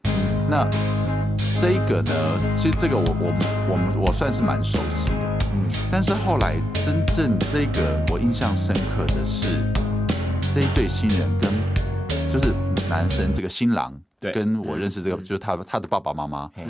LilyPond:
<<
  \new Staff \with { instrumentName = "Clean electric guitar" } { \time 4/4 \key aes \mixolydian \tempo 4 = 90 <aes, ees aes c' ees' aes'>8. <aes c' ees' aes'>16 <aes, ees aes c' ees' aes'>8 <aes c' ees' aes'>8. <aes c' ees' aes'>16 <aes c' ees' aes'>8 <aes, ees aes c' ees' aes'>16 <aes c' ees' aes'>16 <aes c' ees' aes'>8 | <aes, ees aes c' ees' aes'>8. <aes c' ees' aes'>16 <aes, ees aes c' ees' aes'>8 <aes c' ees' aes'>8. <aes c' ees' aes'>16 <aes c' ees' aes'>8 <aes, ees aes c' ees' aes'>16 <aes c' ees' aes'>16 <aes, ees aes c' ees' aes'>8 | r8 ees8 c'8 aes8 ees'8 aes8 c'8 ees'8 | aes,8 ees8 c'8 aes8 ees'8 aes8 c'8 ges8 |
ges8 bes8 bes8 ges8 des'8 ges8 bes8 des'8 | }
  \new Staff \with { instrumentName = "Picked electric bass" } { \clef bass \time 4/4 \key aes \mixolydian aes,,8 aes,,8 aes,,8 aes,,8 aes,,4 aes,8 aes,,8 | aes,,8 aes,,8 aes,,8 aes,,8 aes,,8 aes,,8 ees,8 aes,,8 | aes,,8 aes,,8 aes,,4 ges,,8 aes,,8 aes,,8 ees,8 | aes,,8 ges,8 aes,,4 aes,,8 aes,,8 f,,8 ges,,8 |
ges,,8 ges,,8 ges,,4 ees,8 ges,,8 ges,,8 des,8 | }
  \new DrumStaff \with { instrumentName = "Drums" } \drummode { \time 4/4 hho4 hho4 hho4 hho4 | <hho bd>8 bd8 <hho sn>4 <hho bd>4 <hho sn>8 bd8 | <hh bd>8 hh8 <hh sn>8 <hh bd>8 hh8 <hh bd>8 <hh sn>8 <hh sn>8 | <hh bd>8 hh8 <hh sn>8 <hh bd>8 hh8 <hh bd>8 <hh sn>8 hh16 sn16 |
<hh bd>8 hh8 <hh sn>8 <hh bd>8 hh8 <hh bd>8 <hh sn>8 hh8 | }
>>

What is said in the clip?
嗯。那这一个呢，其实这个我我我们我算是蛮熟悉的。嗯。但是后来真正这个我印象深刻的是，这一对新人跟就是男生这个新郎，跟我认识这个就是他他的爸爸妈妈，